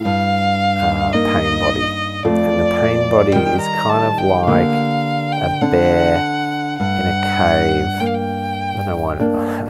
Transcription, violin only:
0.05 F5
1.13 D#5
2.23 D5
3.33 G5
3.61 A#5
3.89 A5
4.18 G5
4.46 F5
5.32 G5
5.61 F#5
6.79 F#5
8.00 G5
8.07 F5
8.14 G5

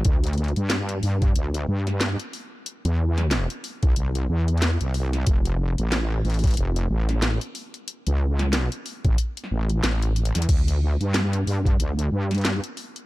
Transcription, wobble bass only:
0.05 D2
0.57 G2
1.03 G2
1.36 D2
1.68 G2
2.85 E2
3.83 C2
3.97 C2
4.29 E2
4.81 C2
5.27 F1
5.79 A1
6.25 A1
6.57 F1
6.90 A1
8.07 C#2
8.51 C2
9.05 A1
9.51 A1
9.84 A1
10.35 E2
10.49 D2
11.01 G2
11.46 G2
11.79 D2
12.12 G2

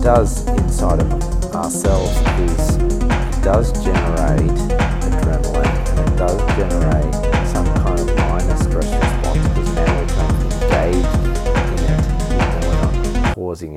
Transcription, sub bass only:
0.05 F1
0.26 F1
0.47 F1
0.68 F1
0.79 F1
0.89 F1
1.11 F1
1.32 F1
1.95 F1
2.16 F1
2.37 F1
2.48 F1
2.59 F1
2.80 F1
3.01 F1
3.22 F1
3.32 F1
3.43 F1
3.64 F1
3.85 F1
4.06 F1
4.17 F1
4.28 F1
4.49 F1
4.70 F1
4.91 F1
5.01 F1
5.12 F1
5.33 F1
5.54 F1
5.75 F1
5.86 F1
5.96 F1
6.18 F1
6.39 F1
6.60 F1
6.70 F1
6.81 F1
7.02 F1
7.23 F1
7.44 F1
7.55 F1
7.66 F1
7.87 F1
8.08 F1
8.29 F1
8.39 F1
8.50 F1
8.71 F1
8.92 F1
9.14 F1
9.24 F1
9.35 F1
9.56 F1
9.77 F1
9.98 F1
10.08 F1
10.19 F1
10.40 F1
10.61 F1
10.82 F1
10.93 F1
11.04 F1
11.25 F1
11.46 F1
11.67 F1
11.77 F1
11.88 F1
12.09 F1
12.30 F1
12.51 F1
12.62 F1
12.73 F1
12.94 F1
13.15 F1

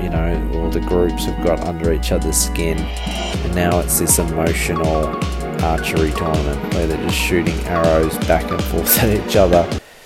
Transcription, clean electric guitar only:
0.07 F#3 G#3 C#4 F4
0.33 F#3 A#3 B3 D#4
0.63 F#3 A#3 B3 D#4
0.89 F#3 A#3 B3 D#4
1.19 F#3 A#3 B3 D#4
1.38 F#3 A#3 B3 D#4
1.56 F#3 A#3 B3 D#4
1.83 F#3 G#3 B3 D4
2.12 F#3 G#3 B3 D4
2.39 F#3 G#3 B3 D4
2.69 F#3 G#3 B3 D4
2.77 F#3 G#3 B3 D4
3.06 F#3 G#3 B3 D4
3.14 F#3 G#3 B3 F4
3.33 F#3 G#3 C#4 F4
3.62 F#3 G#3 C#4 F4
3.90 F#3 G#3 C#4 F4
4.19 F#3 G#3 C#4 F4
4.38 F#3 G#3 C#4 F4
4.56 F#3 G#3 C#4 F4
4.83 F#3 G#3 C#4 F4
5.13 F#3 G#3 C#4 F4
5.40 F#3 G#3 C#4 F4
5.69 F#3 G#3 C#4 F4
5.88 F#3 G#3 C#4 F4
6.06 F#3 G#3 C#4 F4
6.33 F#3 A#3 B3 D#4
6.63 F#3 A#3 B3 D#4
6.90 F#3 A#3 B3 D#4
7.19 F#3 A#3 B3 D#4
7.37 F#3 A#3 B3 D#4
7.56 F#3 A#3 B3 D#4
7.83 F#3 G#3 B3 D4
8.12 F#3 G#3 B3 D4
8.39 F#3 G#3 B3 D4
8.69 F#3 G#3 B3 D4
8.77 F#3 G#3 B3 D4
9.06 F#3 G#3 B3 D4
9.15 F#3 G#3 B3 F4

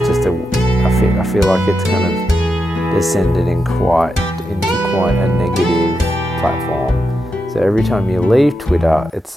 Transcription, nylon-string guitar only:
Already playing: B2
0.08 B3 E4 G#4
0.52 B2
0.96 A3 B3 D#4
1.41 F#3
1.87 A3 B3 D#4
2.32 E3
2.75 B3 E4 G#4
3.24 B2
3.69 B3 E4 G#4
4.17 E3
4.62 E4 F#4 G4
5.09 B2
5.53 E4 F#5 G5
6.00 B2
6.46 E4 G4 F#5
6.89 B2
7.32 E4 F#4 G4
7.78 A3
8.22 E4 A4 C#5
8.66 E3

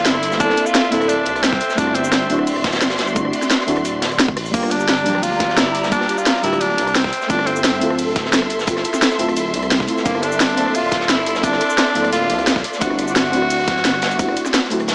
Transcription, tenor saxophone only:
0.05 E4
0.40 D4
0.66 F4
0.91 E4
1.09 D4
1.43 C4
1.78 D4
1.95 C4
4.54 A#3
4.71 D4
5.23 F4
5.57 E4
5.92 D4
6.18 F4
6.43 E4
6.61 D4
6.95 C4
7.30 D4
7.47 C4
10.06 A#3
10.23 D4
10.75 F4
11.09 E4
11.44 D4
12.13 F4
12.81 F#4

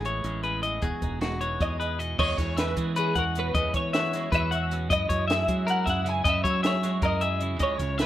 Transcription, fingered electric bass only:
Already playing: A1
0.24 A1
0.82 E1
1.02 E1
1.60 E2
2.19 E2
2.38 E2
2.77 E3
3.16 E2
3.55 E2
3.74 E3
4.32 E2
4.90 F#2
5.10 F#2
5.49 F#3
5.87 F#2
6.25 F#2
6.44 F#3
7.02 F#2
7.60 C#2
7.80 C#2

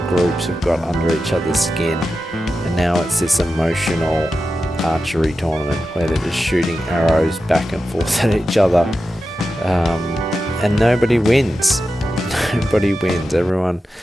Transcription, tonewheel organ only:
Already playing: G3 B3 C4 A4
0.94 G3 C4 E4 B4
1.25 G4
1.42 A4
1.58 D5
1.87 G3 B3 C4 E5
2.02 C5
2.46 G3 B3 C4
2.96 E4
3.10 A4
3.26 D5
3.42 G5
3.71 C5 E5
4.31 G3 D4 F#4
5.52 C#5
5.57 D5
6.48 B4
6.63 D#5
6.78 B4
6.88 A3 C4 D#4 A#4 B4
7.99 G3 B3 C4
8.78 G3 B3 C4
9.21 C#5
9.26 D5
9.87 G3 D4 F#4
10.21 B4
10.35 D5
10.49 B4
10.60 A#4
10.65 B4
11.59 G4
11.73 A4
11.88 B4
12.02 G3 D4 F#4
12.19 E5
12.33 D5

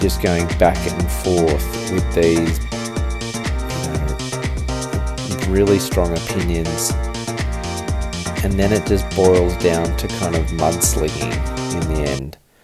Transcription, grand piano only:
0.01 F3 A#3 F4 G4 D#5
0.39 F3 A#3 F4 G4 D#5
0.75 F3 A#3 F4 G4 D#5
1.00 F3 A#3 F4 G4 D#5
1.37 F3 A#3 F4 G4 F5
1.49 A#2 A#3 F4 A4 D5
1.98 A#2 A#3 F4 A4 D5
2.36 A#2 A#3 F4 A4 D5
2.72 A#2 A#3 F4 A4 D5
2.96 A#2 A#3 F4 A4 D5
3.34 A#2 A#3 F4 A4 F5
3.45 C3 C4 G4 A#4 D#5
3.95 C3 C4 G4 A#4 D#5
4.32 C3 C4 G4 A#4 D#5
4.68 C3 C4 G4 A#4 D#5
4.93 C3 C4 G4 A#4 D#5
5.42 C3 C4 G4 A#4 F5
5.67 C4 G4 A#4 D5
5.91 A#2 A#3 F4 A4 D5
6.29 A#2 A#3 F4 A4 D5
6.65 A#2 A#3 F4 A4 D5
6.90 A#2 A#3 F4 A4 D5
7.27 A#2 A#3 F4 A4 F5
7.39 F3 A#3 F4 G4 D#5
7.88 F3 A#3 F4 G4 D#5
8.26 F3 A#3 F4 G4 D#5
8.62 F3 A#3 F4 G4 D#5
8.86 F3 A#3 F4 G4 D#5
9.24 F3 A#3 F4 G4 F5
9.36 A#2 A#3 F4 A4 D5
9.85 A#2 A#3 F4 A4 D5
10.22 A#2 A#3 F4 A4 D5
10.59 A#2 A#3 F4 A4 D5
10.83 A#2 A#3 F4 A4 D5
11.21 A#2 A#3 F4 A4 F5
11.32 C3 C4 G4 A#4 D#5
11.82 C3 C4 G4 A#4 D#5

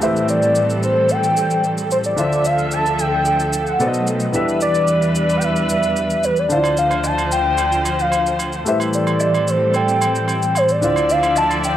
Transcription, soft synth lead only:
0.03 E5
0.30 D5
0.84 C5
1.11 G5
1.92 C5
2.06 D5
2.46 F5
2.73 A5
3.00 G5
3.68 F#5
4.35 E5
4.62 D5
5.16 D5
5.37 G5
5.43 E5
6.24 B4
6.39 D5
6.79 F5
7.06 A5
7.32 G5
8.01 F5
8.68 E5
8.95 D5
9.49 C5
9.76 G5
10.57 C5
10.71 D5
11.11 F5
11.38 A5
11.65 G5

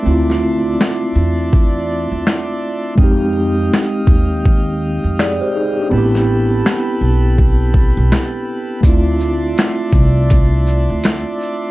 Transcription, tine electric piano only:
0.02 A3 C4
0.08 E4 F4
2.95 G#3 C4
3.01 D#4 G4
5.20 G#4 D5
5.41 G4 C5
5.55 D#4 G#4
5.79 D4 G4
5.89 B3 C4
5.95 E4 G4
8.81 A3 C4
8.87 E4 F4

